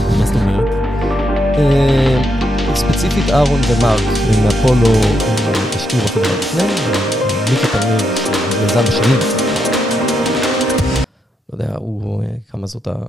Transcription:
Already playing: G1 G3 A#3 D4 F4 G4 F5 A5
0.14 closed hi-hat, ride
0.32 closed hi-hat, ride
0.41 snare
0.49 closed hi-hat, ride
0.58 A#4
0.67 closed hi-hat, ride
0.84 snare, closed hi-hat, open hi-hat
1.01 G3 A#3 D4 F4 G4, closed hi-hat, ride
1.10 D5, snare
1.19 snare, closed hi-hat, ride
1.27 G3 A#3 D4 F4 G4
1.36 D5, closed hi-hat, ride
1.54 open hi-hat, ride
1.71 closed hi-hat, ride
1.89 snare, closed hi-hat, ride
1.98 snare
2.06 snare, closed hi-hat, ride
2.15 snare
2.24 closed hi-hat, ride
2.41 G3 A#3 D4 F4 G4 G5, closed hi-hat, ride
2.58 snare, closed hi-hat, ride
2.66 G3 A#3 D4 F4 G4
2.76 closed hi-hat, ride
2.93 closed hi-hat, ride
3.11 closed hi-hat, ride
3.20 snare
3.28 closed hi-hat, ride
3.46 closed hi-hat, ride
3.63 snare, closed hi-hat, open hi-hat
3.80 G3 A#3 D4 F4 G4, closed hi-hat, ride
3.90 snare
3.98 snare, closed hi-hat, ride
4.06 G3 A#3 D4 F4 G4
4.15 closed hi-hat, ride
4.33 open hi-hat, ride
4.50 closed hi-hat, ride
4.68 closed hi-hat, ride
4.85 G3 A#3 D4 F4 A4, snare, closed hi-hat, ride
4.94 ride
5.03 snare, closed hi-hat, ride
5.20 C4 D#4 G4 A#4 C5 D5 D#5, closed hi-hat, ride, riser
5.37 snare, closed hi-hat, ride
5.45 C4 D#4 G4 A#4 C5
5.55 snare, closed hi-hat, ride
5.72 closed hi-hat, ride
5.90 closed hi-hat, ride
5.99 snare
6.07 closed hi-hat, ride
6.16 A#4
6.25 snare, closed hi-hat, ride
6.42 snare, closed hi-hat, open hi-hat
6.59 C4 D#4 G4 A#4 C5, closed hi-hat, ride
6.69 snare
6.77 snare, closed hi-hat, ride
6.85 C4 D#4 G4 A#4 C5
6.94 snare, closed hi-hat, ride
7.12 closed hi-hat, ride
7.21 C5
7.29 closed hi-hat, ride
7.47 snare, closed hi-hat, ride
7.56 snare
7.64 snare, closed hi-hat, ride
7.73 F5, snare
7.82 F5, closed hi-hat, ride
7.99 C4 D#4 G4 A#4 C5, closed hi-hat, ride, cabasa
8.17 snare, closed hi-hat, ride
8.24 C4 D#4 G4 A#4 C5, cabasa
8.34 snare, closed hi-hat, ride, cabasa
8.51 cross-stick, closed hi-hat, ride, cabasa
8.68 C4 D#4 G4 A#4 C5, closed hi-hat, ride, cabasa
8.78 snare
8.86 closed hi-hat, ride
8.94 C4 D#4 G4 A#4 C5
9.04 snare, closed hi-hat, ride, cabasa
9.21 cross-stick, snare, closed hi-hat, open hi-hat
9.30 cabasa
9.38 C4 D#4 G4 A#4 C5, closed hi-hat, ride, cabasa
9.48 snare
9.56 snare, closed hi-hat, ride
9.64 C4 D#4 G4 A#4 C5, cabasa
9.73 C4 D#4 G4 A#4 C5, snare, closed hi-hat, ride, cabasa
9.91 cross-stick, open hi-hat, ride, cabasa
9.99 C4 D#4 G4 A#4 C5
10.08 C4 D#4 G4 A#4 C5, closed hi-hat, ride, cabasa
10.25 C4 D#4 G4 A#4 C5, snare, closed hi-hat, ride
10.35 cross-stick, snare
10.43 C4 D#4 G4 A#4 C5, snare, closed hi-hat, ride, cabasa
10.52 cross-stick, snare
10.60 C4 D#4 G4 A#4 C5, closed hi-hat, ride
10.70 cross-stick, cabasa
10.78 C2 A#3 C4 D#4 G4 A#4 C5 D5, kick, closed hi-hat, crash, ride, impact, cabasa
10.96 snare, closed hi-hat, ride

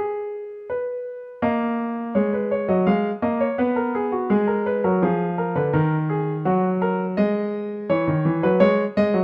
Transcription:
Already playing: G#4
0.70 B4
1.42 A#3 D#5
2.15 G#3 C#5
2.33 B4
2.51 C#5
2.69 F#3 D#5
2.87 G#3 F5
3.22 A#3 D#5
3.40 C#5
3.58 B3 B4
3.76 A#4
3.95 G#4
4.12 F#4
4.30 G#3 G#4
4.47 A#4
4.66 B4
4.84 F#3 A#4
5.02 F3 G#4
5.38 A#4
5.55 D3 B4
5.73 D#3 A#4
6.09 G#4
6.45 F#3 F#4
6.82 A#4
7.17 G#3 D#5
7.89 E3 C#5
8.07 D#3
8.25 E3
8.43 F#3 B4
8.60 G#3 C#5
8.97 G#3 D#5
9.14 F#3

